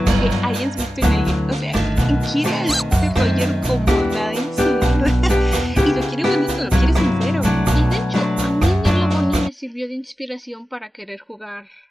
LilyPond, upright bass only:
\new Staff \with { instrumentName = "Upright bass" } { \clef bass \time 4/4 \key g \major \tempo 4 = 126 g,,8 r4. d,8 d,4 g,,8 | b,,8 r4. fis,8 fis,4 b,,8 | e,8 r4. b,,8 b,,4 e,8 | cis,8 r4. c,8 g,4 c,8 |
b,,8 r4. fis,8 fis,4 e,8 | }